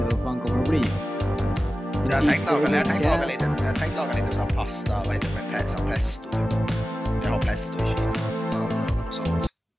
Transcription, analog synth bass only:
0, 0, Header, 1, 2, 480
1, 0, Start_track
1, 0, Tempo, 731707
1, 69, Time_signature, 4, 2, 24, 8
1, 6212, End_track
2, 0, Start_track
2, 0, Title_t, "Analog synth bass"
2, 0, Program_c, 0, 38
2, 70, Note_on_c, 0, 31, 102
2, 157, Note_off_c, 0, 31, 0
2, 310, Note_on_c, 0, 31, 90
2, 397, Note_off_c, 0, 31, 0
2, 430, Note_on_c, 0, 31, 81
2, 517, Note_off_c, 0, 31, 0
2, 551, Note_on_c, 0, 31, 104
2, 637, Note_off_c, 0, 31, 0
2, 791, Note_on_c, 0, 31, 93
2, 877, Note_off_c, 0, 31, 0
2, 911, Note_on_c, 0, 31, 81
2, 997, Note_off_c, 0, 31, 0
2, 1029, Note_on_c, 0, 31, 94
2, 1116, Note_off_c, 0, 31, 0
2, 1272, Note_on_c, 0, 31, 91
2, 1358, Note_off_c, 0, 31, 0
2, 1392, Note_on_c, 0, 31, 84
2, 1478, Note_off_c, 0, 31, 0
2, 1513, Note_on_c, 0, 43, 96
2, 1598, Note_off_c, 0, 43, 0
2, 1753, Note_on_c, 0, 43, 94
2, 1839, Note_off_c, 0, 43, 0
2, 1873, Note_on_c, 0, 43, 82
2, 1958, Note_off_c, 0, 43, 0
2, 1990, Note_on_c, 0, 31, 99
2, 2077, Note_off_c, 0, 31, 0
2, 2231, Note_on_c, 0, 38, 96
2, 2317, Note_off_c, 0, 38, 0
2, 2353, Note_on_c, 0, 31, 82
2, 2438, Note_off_c, 0, 31, 0
2, 2472, Note_on_c, 0, 31, 103
2, 2558, Note_off_c, 0, 31, 0
2, 2711, Note_on_c, 0, 31, 95
2, 2798, Note_off_c, 0, 31, 0
2, 2831, Note_on_c, 0, 31, 83
2, 2917, Note_off_c, 0, 31, 0
2, 2949, Note_on_c, 0, 31, 94
2, 3036, Note_off_c, 0, 31, 0
2, 3190, Note_on_c, 0, 31, 93
2, 3277, Note_off_c, 0, 31, 0
2, 3311, Note_on_c, 0, 31, 83
2, 3397, Note_off_c, 0, 31, 0
2, 3429, Note_on_c, 0, 31, 93
2, 3516, Note_off_c, 0, 31, 0
2, 3669, Note_on_c, 0, 31, 93
2, 3756, Note_off_c, 0, 31, 0
2, 3790, Note_on_c, 0, 31, 82
2, 3877, Note_off_c, 0, 31, 0
2, 3909, Note_on_c, 0, 33, 105
2, 3996, Note_off_c, 0, 33, 0
2, 4150, Note_on_c, 0, 33, 95
2, 4237, Note_off_c, 0, 33, 0
2, 4269, Note_on_c, 0, 33, 82
2, 4356, Note_off_c, 0, 33, 0
2, 4388, Note_on_c, 0, 33, 102
2, 4475, Note_off_c, 0, 33, 0
2, 4627, Note_on_c, 0, 33, 92
2, 4715, Note_off_c, 0, 33, 0
2, 4749, Note_on_c, 0, 33, 82
2, 4836, Note_off_c, 0, 33, 0
2, 4868, Note_on_c, 0, 33, 97
2, 4956, Note_off_c, 0, 33, 0
2, 5108, Note_on_c, 0, 33, 96
2, 5196, Note_off_c, 0, 33, 0
2, 5230, Note_on_c, 0, 33, 77
2, 5317, Note_off_c, 0, 33, 0
2, 5348, Note_on_c, 0, 45, 99
2, 5436, Note_off_c, 0, 45, 0
2, 5589, Note_on_c, 0, 45, 94
2, 5676, Note_off_c, 0, 45, 0
2, 5710, Note_on_c, 0, 45, 81
2, 5797, Note_off_c, 0, 45, 0
2, 5828, Note_on_c, 0, 33, 97
2, 5916, Note_off_c, 0, 33, 0
2, 6069, Note_on_c, 0, 40, 91
2, 6156, Note_off_c, 0, 40, 0
2, 6190, Note_on_c, 0, 33, 83
2, 6212, Note_off_c, 0, 33, 0
2, 6212, End_track
0, 0, End_of_file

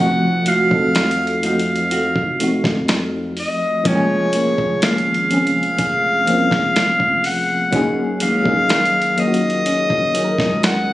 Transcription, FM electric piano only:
0, 0, Header, 1, 2, 480
1, 0, Start_track
1, 0, Tempo, 967742
1, 1912, Time_signature, 4, 2, 24, 8
1, 5421, End_track
2, 0, Start_track
2, 0, Title_t, "FM electric piano"
2, 0, Program_c, 0, 5
2, 0, Note_on_c, 0, 53, 106
2, 0, Note_on_c, 0, 57, 91
2, 0, Note_on_c, 0, 60, 95
2, 2, Note_on_c, 0, 63, 94
2, 8, Note_on_c, 0, 66, 115
2, 88, Control_c, 0, 64, 127
2, 264, Note_off_c, 0, 53, 0
2, 267, Note_off_c, 0, 57, 0
2, 271, Note_off_c, 0, 60, 0
2, 273, Note_off_c, 0, 63, 0
2, 277, Note_off_c, 0, 66, 0
2, 344, Note_on_c, 0, 53, 77
2, 349, Note_on_c, 0, 57, 70
2, 355, Note_on_c, 0, 60, 65
2, 361, Note_on_c, 0, 63, 72
2, 368, Note_on_c, 0, 69, 83
2, 625, Note_off_c, 0, 53, 0
2, 627, Note_off_c, 0, 57, 0
2, 630, Note_off_c, 0, 60, 0
2, 633, Note_off_c, 0, 63, 0
2, 637, Note_off_c, 0, 69, 0
2, 702, Note_on_c, 0, 53, 72
2, 709, Note_on_c, 0, 57, 67
2, 715, Note_on_c, 0, 60, 66
2, 721, Note_on_c, 0, 63, 70
2, 727, Note_on_c, 0, 66, 82
2, 1076, Note_off_c, 0, 53, 0
2, 1080, Note_off_c, 0, 57, 0
2, 1083, Note_off_c, 0, 60, 0
2, 1086, Note_off_c, 0, 63, 0
2, 1089, Note_off_c, 0, 66, 0
2, 1182, Note_on_c, 0, 53, 67
2, 1188, Note_on_c, 0, 57, 61
2, 1195, Note_on_c, 0, 60, 59
2, 1201, Note_on_c, 0, 63, 64
2, 1207, Note_on_c, 0, 66, 74
2, 1741, Note_off_c, 0, 53, 0
2, 1744, Note_off_c, 0, 57, 0
2, 1747, Note_off_c, 0, 60, 0
2, 1750, Note_off_c, 0, 63, 0
2, 1753, Note_off_c, 0, 66, 0
2, 1903, Note_on_c, 0, 53, 98
2, 1909, Note_on_c, 0, 58, 93
2, 1915, Note_on_c, 0, 56, 91
2, 1918, Control_c, 0, 64, 0
2, 1922, Note_on_c, 0, 61, 98
2, 1927, Note_on_c, 0, 67, 89
2, 1952, Note_off_c, 0, 67, 0
2, 1960, Note_on_c, 0, 68, 112
2, 2006, Control_c, 0, 64, 127
2, 2461, Note_off_c, 0, 53, 0
2, 2464, Note_off_c, 0, 58, 0
2, 2467, Note_off_c, 0, 56, 0
2, 2471, Note_off_c, 0, 61, 0
2, 2490, Note_off_c, 0, 68, 0
2, 2623, Note_on_c, 0, 53, 75
2, 2629, Note_on_c, 0, 58, 68
2, 2635, Note_on_c, 0, 60, 68
2, 2642, Note_on_c, 0, 61, 69
2, 2648, Note_on_c, 0, 68, 82
2, 2997, Note_off_c, 0, 53, 0
2, 3000, Note_off_c, 0, 58, 0
2, 3003, Note_off_c, 0, 60, 0
2, 3006, Note_off_c, 0, 61, 0
2, 3009, Note_off_c, 0, 68, 0
2, 3102, Note_on_c, 0, 53, 82
2, 3109, Note_on_c, 0, 58, 75
2, 3115, Note_on_c, 0, 60, 75
2, 3121, Note_on_c, 0, 61, 72
2, 3128, Note_on_c, 0, 65, 88
2, 3661, Note_off_c, 0, 53, 0
2, 3664, Note_off_c, 0, 58, 0
2, 3667, Note_off_c, 0, 60, 0
2, 3670, Note_off_c, 0, 61, 0
2, 3673, Note_off_c, 0, 65, 0
2, 3823, Note_on_c, 0, 54, 106
2, 3829, Note_on_c, 0, 58, 96
2, 3836, Note_on_c, 0, 61, 93
2, 3838, Control_c, 0, 64, 0
2, 3842, Note_on_c, 0, 63, 90
2, 3848, Note_on_c, 0, 68, 116
2, 3922, Control_c, 0, 64, 127
2, 4104, Note_off_c, 0, 54, 0
2, 4107, Note_off_c, 0, 58, 0
2, 4111, Note_off_c, 0, 61, 0
2, 4114, Note_off_c, 0, 63, 0
2, 4117, Note_off_c, 0, 68, 0
2, 4182, Note_on_c, 0, 54, 74
2, 4189, Note_on_c, 0, 58, 69
2, 4195, Note_on_c, 0, 61, 70
2, 4201, Note_on_c, 0, 63, 70
2, 4207, Note_on_c, 0, 68, 88
2, 4464, Note_off_c, 0, 54, 0
2, 4467, Note_off_c, 0, 58, 0
2, 4470, Note_off_c, 0, 61, 0
2, 4473, Note_off_c, 0, 63, 0
2, 4476, Note_off_c, 0, 68, 0
2, 4543, Note_on_c, 0, 54, 76
2, 4549, Note_on_c, 0, 58, 72
2, 4556, Note_on_c, 0, 61, 69
2, 4561, Note_on_c, 0, 63, 68
2, 4568, Note_on_c, 0, 65, 64
2, 4592, Note_off_c, 0, 65, 0
2, 4601, Note_on_c, 0, 66, 84
2, 4916, Note_off_c, 0, 54, 0
2, 4920, Note_off_c, 0, 58, 0
2, 4923, Note_off_c, 0, 61, 0
2, 4926, Note_off_c, 0, 63, 0
2, 4945, Note_off_c, 0, 66, 0
2, 5024, Note_on_c, 0, 54, 68
2, 5031, Note_on_c, 0, 58, 60
2, 5037, Note_on_c, 0, 61, 66
2, 5043, Note_on_c, 0, 63, 63
2, 5049, Note_on_c, 0, 68, 61
2, 5073, Note_off_c, 0, 68, 0
2, 5081, Note_on_c, 0, 70, 74
2, 5421, Note_off_c, 0, 54, 0
2, 5421, Note_off_c, 0, 58, 0
2, 5421, Note_off_c, 0, 61, 0
2, 5421, Note_off_c, 0, 63, 0
2, 5421, Note_off_c, 0, 70, 0
2, 5421, End_track
0, 0, End_of_file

